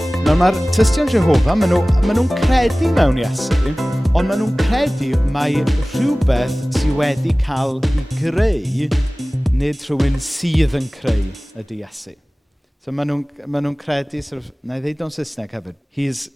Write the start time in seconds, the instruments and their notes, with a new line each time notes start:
Already playing: violin section C5
0.00 analog synth bass F2, shaker
0.14 analog synth bass F2, cross-stick, closed hi-hat, shaker
0.26 analog synth bass F1, grand piano F3 C4 E4 G4, clean electric guitar F4 A4 C5 E5, kick, snare, closed hi-hat, shaker
0.41 closed hi-hat
0.53 analog synth bass F2, open hi-hat, shaker
0.68 analog synth bass F2, muted clean electric guitar stroke, closed hi-hat, shaker
0.80 analog synth bass F1, grand piano F3 C4 E4 A4, clean electric guitar F4 A4 C5 E5, kick, closed hi-hat, shaker
0.95 closed hi-hat
1.07 analog synth bass F2, cross-stick, open hi-hat, shaker
1.21 analog synth bass F2, grand piano F3 C4 E4 A4, clean electric guitar F4 A4 C5 E5, closed hi-hat, shaker
1.34 analog synth bass F1, kick, snare, closed hi-hat, shaker
1.48 muted clean electric guitar stroke, closed hi-hat
1.61 analog synth bass F2, grand piano F3 C4 A4, clean electric guitar F4 A4 C5 E5, open hi-hat, shaker
1.76 analog synth bass F2, cross-stick, closed hi-hat, shaker
1.88 analog synth bass F1, kick, closed hi-hat, shaker
2.02 grand piano F3 C4 E4 A4, snare, closed hi-hat
2.14 analog synth bass F2, open hi-hat, shaker
2.29 analog synth bass F2, grand piano F3 C4 D5 E5, closed hi-hat, shaker
2.42 analog synth bass F1, clean electric guitar F4 A4 C5 E5, kick, snare, closed hi-hat, shaker
2.58 closed hi-hat
2.70 analog synth bass F2, cross-stick, open hi-hat, shaker
2.84 analog synth bass F2, grand piano F3 C4 E4 A4, muted clean electric guitar stroke, closed hi-hat, shaker
2.97 analog synth bass C2, grand piano G3 C4 E4 B4, clean electric guitar B4 C5 E5, kick, closed hi-hat, shaker
3.12 closed hi-hat
3.23 analog synth bass C3, open hi-hat, shaker
3.38 analog synth bass C3, grand piano G3 C4 E4 B4, closed hi-hat, shaker
3.51 analog synth bass C2, clean electric guitar B4 C5 E5, kick, snare, closed hi-hat, shaker
3.66 cross-stick, closed hi-hat
3.78 analog synth bass C3, grand piano G3 C4 E4 B5, clean electric guitar B4 C5 E5, open hi-hat, shaker
3.92 analog synth bass C3, closed hi-hat, shaker
4.04 analog synth bass C2, kick, closed hi-hat, shaker
4.19 grand piano G3 C4 E4 B4, clean electric guitar B4 C5 E5, closed hi-hat
4.32 analog synth bass C3, open hi-hat, shaker
4.46 analog synth bass C3, closed hi-hat, shaker
4.58 analog synth bass C2, grand piano G3 C4 E4 A4, clean electric guitar B4 C5 E5, kick, snare, closed hi-hat, shaker
4.74 closed hi-hat
4.86 analog synth bass C3, open hi-hat, shaker
5.00 analog synth bass C3, closed hi-hat, shaker
5.13 analog synth bass C2, grand piano G3 C4 E4 B4, kick, closed hi-hat, shaker
5.28 closed hi-hat
5.40 analog synth bass C3, open hi-hat, shaker
5.54 analog synth bass C3, grand piano G3 C4 E4 B4, closed hi-hat, shaker
5.67 analog synth bass C2, kick, snare, closed hi-hat, shaker
5.82 cross-stick, closed hi-hat
5.94 analog synth bass C3, grand piano G3 C4 E4 B4, open hi-hat, shaker
6.09 analog synth bass C3, closed hi-hat, shaker
6.21 analog synth bass C2, kick, closed hi-hat, shaker
6.35 grand piano G3 C4 E4 B4, snare, closed hi-hat
6.48 analog synth bass C3, open hi-hat, shaker
6.62 analog synth bass C3, closed hi-hat, shaker
6.74 analog synth bass C2, grand piano G3 C4 E4 A4, kick, snare, closed hi-hat, shaker
6.90 closed hi-hat
7.02 analog synth bass C3, open hi-hat, shaker
7.17 analog synth bass C3, closed hi-hat, shaker
7.29 analog synth bass C2, kick, closed hi-hat
7.44 closed hi-hat
7.56 analog synth bass C3, open hi-hat
7.71 analog synth bass C3, closed hi-hat
7.83 analog synth bass C2, kick, snare, closed hi-hat
7.98 cross-stick, closed hi-hat
8.11 analog synth bass C3, open hi-hat
8.25 analog synth bass C3, closed hi-hat
8.38 analog synth bass C2, kick, closed hi-hat
8.53 closed hi-hat
8.65 analog synth bass C3, open hi-hat
8.79 analog synth bass C3, closed hi-hat
8.91 analog synth bass C2, kick, snare, closed hi-hat
9.07 closed hi-hat
9.19 analog synth bass C3, open hi-hat
9.33 analog synth bass C3, closed hi-hat
9.46 kick, closed hi-hat
9.60 closed hi-hat
9.73 open hi-hat
9.87 closed hi-hat
10.00 kick, snare, closed hi-hat
10.14 cross-stick, closed hi-hat
10.27 open hi-hat
10.41 closed hi-hat
10.54 kick, closed hi-hat
10.68 snare, closed hi-hat
10.80 open hi-hat
10.95 closed hi-hat
11.07 kick, snare, closed hi-hat
11.22 closed hi-hat
11.35 open hi-hat
11.50 closed hi-hat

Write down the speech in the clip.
Nawr mae'r tystion Jehofa, maen nhw'n nhw, credu mewn Iesu, ond maen nhw'n credu mae rhywbeth sydd wedi cael ei greu, nid rhywun sydd yn creu ydy Iesu. So maen nhw'n ma nhw credu, sort of, na i ddeud o'n Saesneg hefyd, he's